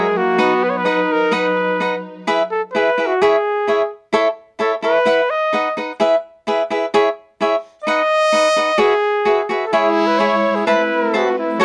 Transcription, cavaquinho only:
0.38 D#4 B4 D#5 F#5
0.85 D#4 B4 D#5 F#5
1.31 D#4 B4 D#5 F#5
1.80 D#4 B4 D#5 F#5
2.27 E4 G#4 B4 E5
2.75 E4 G#4 B4 E5
2.98 E4 G#4 B4 E5
3.22 E4 G#4 C#5 E5
3.67 E4 G#4 C#5 E5
4.13 E4 A4 C#5 E5
4.59 E4 A4 C#5 E5
4.82 E4 A4 C#5 E5
5.05 E4 B4 E5 F#5
5.53 D#4 B4 D#5 F#5
5.77 D#4 B4 D#5 F#5
6.00 E4 G#4 B4 E5
6.47 E4 G#4 B4 E5
6.70 E4 G#4 B4 E5
6.94 E4 G#4 C#5 E5
7.41 E4 G#4 C#5 E5
7.87 D#4 B4 D#5 F#5
8.32 D#4 B4 D#5 F#5
8.56 D#4 B4 D#5 F#5
8.78 F#4 G#4 B4 E5
9.25 F#4 G#4 B4 E5
9.49 F#4 G#4 B4 E5
9.73 E4 G#4 C#5 E5
10.19 E4 G#4 C#5 E5
10.67 C5 E5 A5 B5
11.14 C5 E5 A5 B5
11.60 F#4 A4 C#5

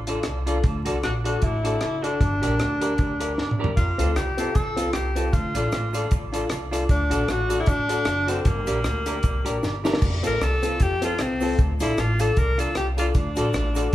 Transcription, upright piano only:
0.08 D4 F4 A4
0.47 D4 F4 A4
0.86 D4 F#4 A4
1.25 D4 F#4 A4
1.64 D4 F#4 A4
2.03 D4 F#4 A4
2.42 D4 G4 A#4
2.81 D4 G4 A#4
3.20 D4 G4 A#4
3.58 D4 G4 A#4
3.98 C4 F4 A4
4.37 C4 F4 A4
4.76 C4 F4 A4
5.16 C4 F4 A4
5.55 D4 F4 A4
5.93 D4 F4 A4
6.32 D4 F4 A4
6.72 D4 F4 A4
7.10 D4 F#4 A4
7.49 D4 F#4 A4
7.89 D4 F#4 A4
8.28 D4 F#4 A4
8.67 D4 G4 A#4
9.06 D4 G4 A#4
9.45 D4 G4 A#4
9.84 D4 G4 A#4
10.23 C4 F4 A4
10.63 C4 F4 A4
11.02 C4 F4 A4
11.41 C4 F4 A4
11.80 D4 F4 A4
12.19 D4 F4 A4
12.58 D4 F4 A4
12.97 D4 F4 A4
13.35 D4 F#4 A4
13.75 D4 F#4 A4

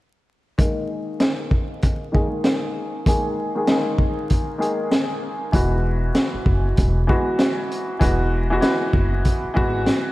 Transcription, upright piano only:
0.58 D#3 G#3 A#3 G#4
2.12 D#3 G#3 A#3 G#4
3.06 D#3 G#3 A#3 G#4
3.55 D#3 G#3 A#3 G#4
3.68 D#3 G#3 A#3 G#4
4.58 D#3 G#3 A#3 G#4
5.52 E3 G#3 B3 F#4
7.07 E3 G#3 B3 F#4
7.99 E3 G#3 B3 F#4
8.50 E3 G#3 B3 F#4
8.61 E3 G#3 B3 F#4
9.54 E3 G#3 B3 F#4

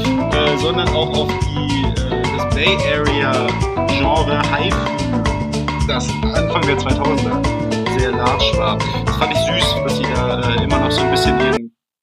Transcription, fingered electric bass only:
Already playing: A1
0.20 A1
0.32 C2
0.60 A1
0.87 G1
1.03 D2
1.15 F#1
1.42 G1
1.70 A1
1.97 A1
2.24 F#1
2.67 D2
2.80 A1
2.94 A1
3.07 A2
3.49 A1
3.76 F#1
4.17 A1
4.59 A1
4.71 C2
5.00 A1
5.26 G1
5.41 D2
6.36 A1
6.64 F#1
7.05 D2
7.18 A1
7.33 A1
7.44 A2
7.87 A1
8.14 F#1
8.53 A1
8.95 A1
9.07 C2
9.35 A1
9.62 G1
9.77 D2
10.16 B1
10.44 A1
10.70 A1
11.25 D2

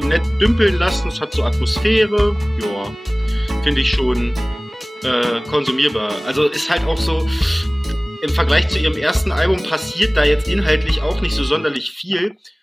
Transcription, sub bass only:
0.02 C#2
0.46 E2
0.69 C#2
0.90 A1
1.33 D2
1.77 C#2
2.19 D2
3.06 A1
3.50 B1
3.93 A1
6.77 A1
6.98 C#2
7.41 E2
7.64 C#2
7.86 A1
8.29 D2
8.72 C#2
9.15 D2
10.03 A1
10.46 B1
10.89 A1

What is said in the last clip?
nett dümpeln lassen. Es hat so Atmosphäre, ja, finde ich schon äh, konsumierbar. Also ist halt auch so im Vergleich zu ihrem ersten Album passiert da jetzt inhaltlich auch nicht so sonderlich viel.